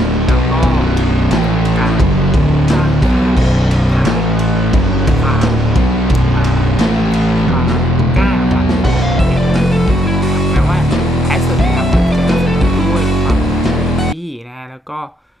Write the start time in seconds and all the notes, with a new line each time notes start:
Already playing: D1 D2 A2 D3
0.28 B1 B2 F#3 B3, kick, ride
0.63 B0 B1 F#2 B2, kick, ride
0.97 ride
1.31 A1 A2 E3 A3, snare, ride
1.65 ride
1.85 snare
1.99 F#1 F#2 C#3 F#3, kick, ride
2.33 D1 D2 A2 D3, kick, ride
2.68 snare, ride
3.02 B1 B2 F#3 B3, kick, ride
3.36 B0 B1 F#2 B2, kick, crash
3.71 ride
4.05 A1 A2 E3 A3, snare, ride
4.39 ride
4.73 F#1 F#2 C#3 F#3, kick, ride
5.07 D1 D2 A2 D3, kick, ride
5.41 snare, ride
5.75 B1 B2 F#3 B3, kick, ride
6.10 B0 B1 F#2 B2, kick, ride
6.44 ride
6.78 A1 A2 E3 A3, snare, ride
7.13 ride
7.47 E1 E2 B2 E3, high tom
7.67 snare
7.99 mid tom
8.16 B1 B2 F#3 B3, kick
8.51 floor tom
8.69 snare
8.84 B0 B1 F#2 B2 F#5, kick, crash
9.02 F5
9.19 F1 F2 C3 F3 E5, kick, open hi-hat
9.37 D5
9.53 B4, snare, open hi-hat
9.72 A4
9.88 F#1 F#2 C#3 F#3 F#4, kick, open hi-hat
10.07 E4
10.22 F#4, open hi-hat
10.56 D1 D2 A2 D3, kick, open hi-hat
10.90 E1 E2 B2 E3, snare, open hi-hat
11.25 open hi-hat
11.59 B0 B1 F#2 B2 F#5, kick, open hi-hat
11.77 E5
11.93 F1 F2 C3 F3 E5, kick, open hi-hat
12.12 D5
12.27 B4, snare, open hi-hat
12.46 A4
12.61 F#1 F#2 C#3 F#3 F#4, kick, open hi-hat
12.79 E4
12.96 F#4, open hi-hat
13.29 D1 D2 A2 D3, kick, open hi-hat
13.63 E1 E2 B2 E3, snare, open hi-hat
13.98 F#5, open hi-hat